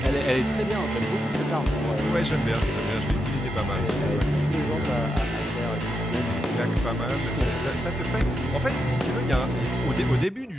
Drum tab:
CC |x-x-x-x-x-x-x-x-|x-x-x-x-x-x-x-x-|x-x-x-x-x-x-x-x-|x-x-x-x-x-x-x-x-|
SD |--------o--o----|--------o--o----|--------o-------|--------o--o----|
BD |o---------o-----|o--o------o-----|o---------o---o-|---o------o-----|